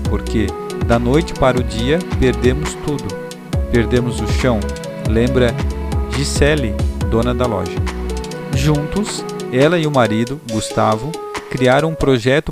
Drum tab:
CC |------------------------------------------------|------------------------------------------------|------------------------------------------------|------------------------------------------------|
HH |x-----x-----x-----x-----x-----x-x-x-x-----x-----|x-----x-----x--x--x-----x-----x--x--x-----x-----|x-----x-----x-----x-----x-----x-x-x-x-----x-----|x-----x-----x-----x-----x-----x--x--x-----o-----|
CP |------------------------x-----------------------|---------x--------------x-----------------------|------------------------x-----------------------|---------x--------------x-----------------------|
BD |o--------------------o--------------------o-----|---------o--------o-----------------------------|o--------------------o--------------------o-----|---------o--------o-----------o-----------o-----|

CC |------------------------------------------------|------------------------------------------------|x-----------------------------------------------|
HH |x-----x-----x-----x-----x-----x-x-x-x-----x-----|x-----x-----x--x--x-----x-----x--x--x-----x-----|x-----x-----x-----x-----x-----x-x-x-x-----x-----|
CP |------------------------x-----------------------|---------x--------------x-----------------------|------------------------x-----------------------|
BD |o--------------------o--------------------o-----|------------------------------------------------|------------------------------------------------|